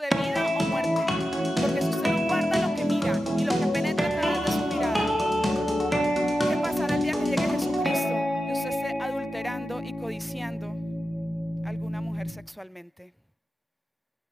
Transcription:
0.11 analog synth bass A1, fm electric piano E3 A3 C#4 E4, synth arpeggio sound C#4, clean electric guitar C#4, kick, closed hi-hat
0.24 closed hi-hat
0.36 analog synth bass A1, fm electric piano E3 A3 C#4 E4, synth arpeggio sound E4, clean electric guitar E4, closed hi-hat
0.48 closed hi-hat
0.60 fm electric piano E3 A3 C#4 E4, synth arpeggio sound E4, kick, snare, closed hi-hat
0.72 synth arpeggio sound D4, closed hi-hat
0.84 analog synth bass A1, fm electric piano E3 A3 C#4 E4, closed hi-hat
0.96 synth arpeggio sound E4, closed hi-hat
1.08 analog synth bass A1, fm electric piano E3 A3 C#4 F#4, synth arpeggio sound C#4, clean electric guitar F#4, kick, closed hi-hat
1.21 closed hi-hat
1.32 analog synth bass A1, fm electric piano E3 A3 C#4 E4, synth arpeggio sound C#4, closed hi-hat
1.45 closed hi-hat
1.57 analog synth bass A1, fm electric piano E3 A3 C#4 E4, synth arpeggio sound B3, kick, snare, closed hi-hat
1.69 synth arpeggio sound C#4, closed hi-hat
1.81 analog synth bass A1, fm electric piano E3 A3 C#4 E4, closed hi-hat
1.93 synth arpeggio sound F#4, closed hi-hat
2.05 analog synth bass E1, fm electric piano E3 G#3 B3 E4, synth arpeggio sound B3, clean electric guitar E4, kick, closed hi-hat
2.17 closed hi-hat
2.29 analog synth bass E1, fm electric piano E3 G#3 B3 D4, synth arpeggio sound E4, closed hi-hat
2.41 closed hi-hat
2.53 fm electric piano E3 G#3 B3 F#4, synth arpeggio sound E4, kick, snare, closed hi-hat
2.66 synth arpeggio sound D4, closed hi-hat
2.78 analog synth bass E1, fm electric piano E3 G#3 B3 D4, closed hi-hat
2.90 synth arpeggio sound E4, closed hi-hat
3.02 analog synth bass E1, fm electric piano E3 G#3 B3 E4, synth arpeggio sound C#4, kick, closed hi-hat
3.14 closed hi-hat
3.26 analog synth bass E1, fm electric piano E3 G#3 B3 E4, synth arpeggio sound C#4, closed hi-hat
3.38 closed hi-hat
3.50 analog synth bass E1, fm electric piano E3 G#3 B3 F#4, synth arpeggio sound B3, kick, snare, closed hi-hat
3.62 synth arpeggio sound C#4, closed hi-hat
3.74 analog synth bass E1, fm electric piano E3 G#3 B3 E4, closed hi-hat
3.86 synth arpeggio sound F#4, closed hi-hat
3.98 analog synth bass D2, fm electric piano F#3 A3 D4 F#4, synth arpeggio sound D4, clean electric guitar D4, kick, closed hi-hat
4.11 closed hi-hat
4.23 analog synth bass D2, fm electric piano F#3 A3 D4 F#4, synth arpeggio sound E4, clean electric guitar F#4, closed hi-hat
4.35 closed hi-hat
4.47 fm electric piano F#3 A3 D4 F#4, synth arpeggio sound E4, kick, snare, closed hi-hat
4.59 synth arpeggio sound D4, closed hi-hat
4.71 analog synth bass D2, fm electric piano F#3 A3 D4 F#4, closed hi-hat
4.78 clean electric guitar E4
4.83 synth arpeggio sound E4, closed hi-hat
4.95 analog synth bass D2, fm electric piano F#3 A3 D4 E4, synth arpeggio sound D4, clean electric guitar A4, kick, closed hi-hat
5.07 closed hi-hat
5.19 analog synth bass D2, fm electric piano F#3 A3 D4 F#4, synth arpeggio sound D4, closed hi-hat
5.32 closed hi-hat
5.44 analog synth bass D2, fm electric piano F#3 A3 D4 F#4, synth arpeggio sound C#4, kick, snare, closed hi-hat
5.56 synth arpeggio sound D4, closed hi-hat
5.68 analog synth bass D2, fm electric piano F#3 A3 D4 G#4, closed hi-hat
5.80 synth arpeggio sound F#4, closed hi-hat
5.92 analog synth bass B1, fm electric piano F#3 B3 D4 F#4, synth arpeggio sound D4, clean electric guitar D4, kick, closed hi-hat
6.04 closed hi-hat
6.16 analog synth bass B1, fm electric piano F#3 B3 D4 F#4, synth arpeggio sound F#4, closed hi-hat
6.28 closed hi-hat
6.40 fm electric piano F#3 B3 D4 F#4, synth arpeggio sound F#4, kick, snare, closed hi-hat
6.53 synth arpeggio sound E4, closed hi-hat
6.64 analog synth bass B1, fm electric piano F#3 B3 D4 F#4, closed hi-hat
6.77 synth arpeggio sound F#4, closed hi-hat
6.89 analog synth bass B1, fm electric piano F#3 B3 D4 F#4, synth arpeggio sound D4, kick, closed hi-hat
7.01 closed hi-hat
7.13 analog synth bass B1, fm electric piano F#3 B3 D4 G#4, synth arpeggio sound D4, closed hi-hat
7.25 closed hi-hat
7.37 analog synth bass B1, fm electric piano F#3 B3 D4 E4, synth arpeggio sound C#4, kick, snare, closed hi-hat
7.49 synth arpeggio sound D4, closed hi-hat
7.62 analog synth bass B1, fm electric piano F#3 B3 D4 F#4, closed hi-hat
7.74 synth arpeggio sound F#4, closed hi-hat
7.84 analog synth bass A1, fm electric piano E3 A3 C#4 E4, synth arpeggio sound A3, clean electric guitar C#4
7.90 synth arpeggio sound C#4
7.94 synth arpeggio sound E4 A4

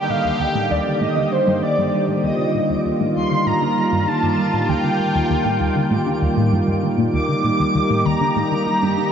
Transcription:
Already playing: analog synth pad D3 D#3 G3 A#3 G4, soft synth lead G5, synth texture D6
0.09 synth arpeggio sound A#2, soft synth lead F5
0.25 synth arpeggio sound D#2
0.40 synth arpeggio sound D#2, soft synth lead G5
0.55 synth arpeggio sound A2
0.71 synth arpeggio sound D#2, soft synth lead D5
0.86 synth arpeggio sound D3
1.01 synth arpeggio sound A2, soft synth lead D#5
1.17 synth arpeggio sound D3
1.32 synth arpeggio sound G3, soft synth lead C5
1.47 synth arpeggio sound G2
1.63 synth arpeggio sound D#3, soft synth lead D5
1.78 synth arpeggio sound G2
1.93 synth arpeggio sound G3
2.08 synth arpeggio sound A2
2.24 synth arpeggio sound D#2, analog synth pad F4, soft synth lead D#5
2.39 synth arpeggio sound D3
2.55 synth arpeggio sound A#2
2.70 synth arpeggio sound D#2
2.85 synth arpeggio sound D#2
3.00 synth arpeggio sound A2
3.16 synth arpeggio sound D#2, soft synth lead C6
3.31 synth arpeggio sound D3
3.46 synth arpeggio sound A2, soft synth lead A#5
3.62 synth arpeggio sound D3
3.77 synth arpeggio sound G3
3.92 synth arpeggio sound G2
4.08 synth arpeggio sound D#3, soft synth lead A5
4.23 synth arpeggio sound G2
4.38 synth arpeggio sound G3
4.54 synth arpeggio sound A2
4.69 synth arpeggio sound D#2, soft synth lead G5
4.84 synth arpeggio sound D3
4.99 synth arpeggio sound A#2
5.15 synth arpeggio sound D#2
5.30 synth arpeggio sound D#2
5.45 synth arpeggio sound A2
5.60 synth arpeggio sound D#2
5.76 synth arpeggio sound D3
5.91 synth arpeggio sound A2
6.06 synth arpeggio sound D3
6.22 synth arpeggio sound D#2
6.37 synth arpeggio sound A2
6.52 synth arpeggio sound G2
6.68 synth arpeggio sound G2
6.83 synth arpeggio sound D#3
6.98 synth arpeggio sound A#2
7.13 synth arpeggio sound D#2, analog synth pad D#4 G4, soft synth lead D6
7.29 synth arpeggio sound D3
7.44 synth arpeggio sound A#2
7.59 synth arpeggio sound D#2
7.75 synth arpeggio sound D#2
7.90 synth arpeggio sound A2
8.05 synth arpeggio sound D#2, soft synth lead A#5
8.21 synth arpeggio sound D3
8.36 synth arpeggio sound A2, soft synth lead A#5
8.51 synth arpeggio sound D3
8.67 synth arpeggio sound G3
8.82 synth arpeggio sound G2
8.97 synth arpeggio sound D#3

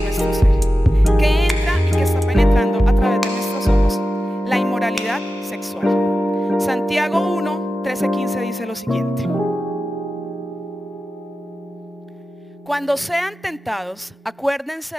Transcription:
Already playing: 808-style bass F1, synth keys F3 D#4 G4 G#4
0.17 synth keys F3 D#4 G4 A#4, closed hi-hat
0.42 808-style bass F1, kick
0.62 closed hi-hat
0.86 808-style bass G#1, kick
1.05 synth keys F3 D#4 G4 G#4, closed hi-hat
1.49 finger snap, closed hi-hat
1.73 808-style bass F2
1.91 synth keys F3 D#4 G4 G#4, closed hi-hat
2.07 closed hi-hat
2.22 closed hi-hat
2.35 synth keys G3 D4 F4 A#4, kick
2.80 kick
3.02 synth keys G3 D4 F4 C5
3.23 finger snap
3.65 synth keys G3 D4 F4 A#4, kick
4.52 synth keys G3 D4 F4 C5
4.98 finger snap
5.83 synth keys G3 D4 F4 A#4
6.50 synth keys G3 D4 F4 A#4
7.13 synth keys G3 D4 F4 C5
8.00 synth keys G3 D4 F4 C5
8.87 synth keys C3 A#3 E4 C#5
9.25 synth keys F3
9.30 synth keys D#4
9.34 synth keys G4
9.39 synth keys G#4

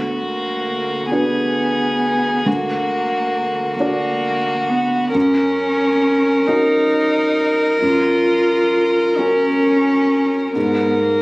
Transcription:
Already playing: felt piano D2, cello B3, violin F#4
0.22 cello A#3
1.11 cello B3, felt piano D4 F#4 B4, violin G#4
2.45 felt piano D2, cello A#3, violin F#4
3.80 cello A#3, felt piano D4 F#4 D5, violin F#4
4.69 cello B3
5.14 felt piano F#2, cello C#4, violin A#4
6.47 felt piano C#4 F#4 A#4, cello D#4
7.82 felt piano F#2, cello F4
9.18 cello C#4, felt piano C#4 F#4 A#4
10.56 felt piano G#2, cello B3, violin A#4
11.01 cello A#3

